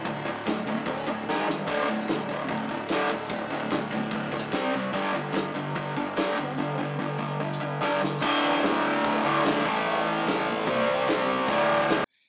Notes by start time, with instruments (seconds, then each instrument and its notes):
0.04 fingered electric bass D1, distorted electric guitar D2 A2, kick, ride, shaker
0.14 shaker
0.24 distorted electric guitar D2 A2, ride, shaker
0.35 shaker
0.44 fingered electric bass D1, distorted electric guitar D2 A2, snare, ride, shaker
0.65 fingered electric bass D1, distorted electric guitar D2 A2, ride, shaker
0.76 shaker
0.86 fingered electric bass D1, distorted electric guitar D2 A2, kick, ride, shaker
1.07 fingered electric bass D1, distorted electric guitar D2 A2, kick, ride, shaker
1.17 shaker
1.26 fingered electric bass G#1, distorted electric guitar G#2 D#3 G#3, snare, shaker
1.47 fingered electric bass G#1, distorted electric guitar G#2 D#3, snare, shaker
1.58 shaker
1.67 fingered electric bass D1, distorted electric guitar D2 A2 D3, kick, ride, shaker
1.79 shaker
1.88 distorted electric guitar D2 A2, ride, shaker
1.99 shaker
2.08 fingered electric bass D1, distorted electric guitar D2 A2, snare, ride, shaker
2.28 fingered electric bass D1, distorted electric guitar D2 A2, ride, shaker
2.48 fingered electric bass D1, distorted electric guitar D2 A2, kick, ride, shaker
2.69 fingered electric bass D1, distorted electric guitar D2 A2, kick, ride, shaker
2.81 shaker
2.89 fingered electric bass D1, distorted electric guitar D2 A2 D3, snare, ride, shaker
3.09 fingered electric bass D1, distorted electric guitar D2 A2, ride, shaker
3.29 fingered electric bass D1, distorted electric guitar D2 A2, kick, ride, shaker
3.41 shaker
3.50 distorted electric guitar D2 A2, ride, shaker
3.61 shaker
3.70 fingered electric bass D1, distorted electric guitar D2 A2, snare, ride, shaker
3.91 fingered electric bass D1, distorted electric guitar D2 A2, ride, shaker
4.11 fingered electric bass D1, distorted electric guitar D2 A2, kick, ride, shaker
4.32 fingered electric bass D1, distorted electric guitar D2 A2, kick, ride, shaker
4.52 fingered electric bass C2, distorted electric guitar C3 G3 C4, snare, ride, shaker
4.73 fingered electric bass F#1, distorted electric guitar C3 G3, ride, shaker
4.93 fingered electric bass G1, distorted electric guitar G2 D3 G3, kick, ride, shaker
5.03 shaker
5.14 distorted electric guitar G2 D3, ride, shaker
5.25 shaker
5.34 fingered electric bass G1, distorted electric guitar G2 D3, snare, ride, shaker
5.54 fingered electric bass G1, distorted electric guitar G2 D3, ride, shaker
5.74 fingered electric bass G1, distorted electric guitar G2 D3, kick, ride, shaker
5.96 fingered electric bass G1, distorted electric guitar G2 D3, kick, ride, shaker
6.15 fingered electric bass G1, distorted electric guitar G2 D3 G3, snare, ride, shaker
6.36 fingered electric bass C#2, distorted electric guitar G2 D3, ride, shaker
6.58 distorted electric guitar G2 D3
6.78 distorted electric guitar G2 D3
6.99 distorted electric guitar G2 D3
7.19 distorted electric guitar G2 D3
7.40 distorted electric guitar G2 D3
7.60 distorted electric guitar G2 D3
7.81 distorted electric guitar G2 D3 G3, snare
8.01 distorted electric guitar G2 D3, snare
8.21 fingered electric bass D1, distorted electric guitar D2 A2 D3, kick, crash, shaker
8.42 fingered electric bass A1, shaker
8.63 fingered electric bass B1, snare, crash, shaker
8.83 fingered electric bass D1, shaker
9.04 fingered electric bass D1, kick, crash, shaker
9.23 fingered electric bass G1, distorted electric guitar D2 A2 D3, shaker
9.44 fingered electric bass G#1, distorted electric guitar D2 A2 D3, snare, crash, shaker
9.65 fingered electric bass A1, distorted electric guitar A2 E3 A3, kick, shaker
9.75 shaker
9.85 fingered electric bass A1, crash, shaker
10.04 fingered electric bass A1, shaker
10.16 shaker
10.25 fingered electric bass C#2, snare, crash, shaker
10.46 shaker
10.65 fingered electric bass C2, distorted electric guitar C3 G3 C4, kick, crash, shaker
10.85 fingered electric bass A1, shaker
11.06 fingered electric bass C2, snare, crash, shaker
11.26 fingered electric bass C#2, shaker
11.36 shaker
11.46 fingered electric bass D1, distorted electric guitar D2 A2, kick, crash, shaker
11.51 distorted electric guitar D3
11.67 fingered electric bass A1, shaker
11.87 fingered electric bass B1, snare, crash, shaker